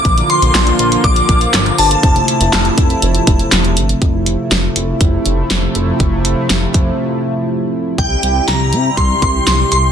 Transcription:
<<
  \new Staff \with { instrumentName = "Synth bell" } { \time 4/4 \key f \major \tempo 4 = 121 d'''8 c'''4. d'''4. a''8~ | a''2.~ a''8 r8 | r1 | r1 |
g''4 bes''4 c'''8 c'''8 c'''8 c'''8 | }
  \new Staff \with { instrumentName = "Analog synth pad" } { \time 4/4 \key f \major << { <d bes f'>1 | <c a e'>1 | <c a e'>1~ | <c a e'>1 |
<c e' g'>1 | } \\ { f1~ | f1 | f1~ | f1 |
g1 | } >> }
  \new Staff \with { instrumentName = "Analog synth bass" } { \clef bass \time 4/4 \key f \major bes,,8 r16 bes,,16 bes,,8 bes,,8 bes,,8 bes,,8 g,,8 g,,8 | f,,8 r16 f,,16 f,,8 f,,8 f,,8 f,,8 e,,8 g,,8 | f,,4 f,,8 f,,8 f,,8 f,,8 f,,8 f,,8 | f,,4 f,,8 f,,8 r2 |
c,8 c,8 c,8 c8 c,8 c,8 c,8 c,8 | }
  \new DrumStaff \with { instrumentName = "Drums" } \drummode { \time 4/4 <hh bd>16 hh16 hh16 hh16 <hc hh sn>16 hh16 hh16 hh16 <hh bd>16 hh16 <hh bd>16 hh16 <hc hh sn>16 hh16 hho16 hh16 | <hh bd>16 hh16 hh16 hh16 <hc hh sn>16 hh16 <hh bd>16 hh16 hh16 hh16 <hh bd>16 hh16 <hc hh sn>16 hh16 hh16 hh16 | <hh bd>8 hh8 <hh sn>8 hh8 <hh bd>8 hh8 <hh sn>8 hh8 | <hh bd>8 hh8 <hh sn>8 <hh bd>8 r4 r4 |
<hh bd>8 hh8 <hh sn>8 hh8 <hh bd>8 <hh bd>8 <hh sn>8 hh8 | }
>>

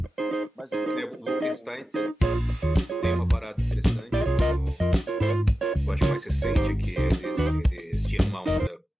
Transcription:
<<
  \new Staff \with { instrumentName = "Clean electric guitar" } { \time 4/4 \key bes \dorian \tempo 4 = 110 r16 <ees' aes' c''>16 <ees' aes' c''>16 r8 <ees' aes' c''>16 <ees' aes' c''>16 r8 <ees' aes' c''>16 <ees' aes' ees''>16 r8. <ees' aes' c''>16 r16 | <f' aes' des''>16 r8 <f' aes' des''>16 r16 <f' aes' des''>16 <f' aes' des''>16 r4. r16 <f' aes' ees''>16 <f' aes' des''>16 | <f' bes' ees''>16 r8 <f' bes' ees''>16 r16 <f' bes' des''>16 <f' bes' des''>16 r8 <f' bes' des''>16 r8 <f' bes' des''>16 r8 <f' bes' des''>16 | <ees' g' c''>16 r8 <ees' g' c''>16 r16 <ees' g' c''>16 <ees' g' c''>16 r4. r16 <ees' bes' ees''>16 <ees' bes' c''>16 | }
  \new Staff \with { instrumentName = "Fingered electric bass" } { \clef bass \time 4/4 \key bes \dorian r1 | bes,,8. ees,16 r8 f,8. r16 bes,,8 bes,16 r16 bes,,16 c,16 | des,8. f,16 r8 aes,8. r16 des,8 des16 r16 des,16 g,,16 | aes,,8. c,16 r8 ees,8 r8 aes,,8 aes,16 r16 f,,16 e,,16 | }
  \new DrumStaff \with { instrumentName = "Drums" } \drummode { \time 4/4 r4 r4 r4 r4 | <cymc bd>16 hh16 hho16 hh16 <hh bd sn>16 hh16 hho16 hh16 <hh bd>16 hh16 hho16 hh16 <hh bd sn>16 hh16 hho16 hh16 | <hh bd>16 hh16 hho16 hh16 <hh bd sn>16 hh16 hho16 hh16 <hh bd>16 hh16 hho16 hh16 <hh bd sn>16 hh16 hho16 hh16 | <hh bd>16 hh16 hho16 <hh sn>16 <hh bd sn>16 hh16 hho16 hh16 <hh bd>16 hh16 hho16 hh16 <hh bd sn>16 hh16 hho16 hh16 | }
>>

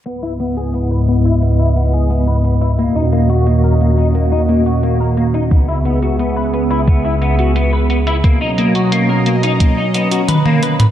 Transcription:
<<
  \new Staff \with { instrumentName = "Clean electric guitar" } { \time 4/4 \key cis \dorian \tempo 4 = 88 b16 e'16 b16 gis'16 b16 b'16 b16 e'16 b16 e'16 b16 gis'16 b16 b'16 b16 e'16 | ais16 dis'16 ais16 fis'16 ais16 ais'16 ais16 dis'16 ais16 dis'16 ais16 fis'16 ais16 ais'16 ais16 dis'16 | b16 e'16 b16 fis'16 b16 b'16 b16 e'16 b16 e'16 b16 fis'16 b16 b'16 b16 e'16 | ais16 dis'16 ais16 fis'16 ais16 ais'16 ais16 dis'16 ais16 dis'16 b16 fis'16 b'16 ais16 b'16 b'16 | }
  \new Staff \with { instrumentName = "Analog synth pad" } { \time 4/4 \key cis \dorian <cis, gis, b e' dis''>1 | <dis, ais, cis' fis' dis''>1 | <cis, cis b gis' e''>1 | <b, fis cis' dis'' ais''>1 | }
  \new DrumStaff \with { instrumentName = "Drums" } \drummode { \time 4/4 hh8 hh16 hh16 hh8 hh16 hh16 hh8 hh16 hh16 hh8 hh16 hh16 | hh8 hh16 hh16 hh8 hh16 hh16 hh8 hh16 hh16 hh8 hh16 hh16 | <hh bd>8 hh16 hh16 hh8 hh16 hh16 <hh bd>8 hh16 hh16 hh8 hh16 hh16 | <hh bd>8 hh16 hh16 hh8 hh16 hh16 <hh bd>8 hh16 hh16 <hh tommh>16 tommh16 hh16 <hh toml>16 | }
>>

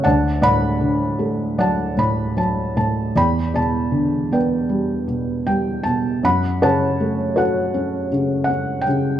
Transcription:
<<
  \new Staff \with { instrumentName = "Felt piano" } { \time 4/4 \key e \dorian \tempo 4 = 78 << { a''8 b''4. a''8 b''8 a''8 a''8 | b''8 a''4 g''4 r8 g''8 a''8 | b''8 a''4 fis''4 r8 fis''8 g''8 | } \\ { <d'' fis''>8 <d'' fis''>4. <d'' fis''>2 | <d'' g''>8 d''4 <b' d''>2 r8 | fis''8 <cis'' fis''>4 <a' cis''>2 r8 | } >> }
  \new Staff \with { instrumentName = "Felt piano" } { \clef bass \time 4/4 \key e \dorian d,8 a,8 d8 a8 fis8 a,8 fis8 a,8 | e,8 b,8 d8 b8 g8 b,8 g8 b,8 | fis,8 cis8 a8 fis'8 cis'8 cis8 cis'8 cis8 | }
>>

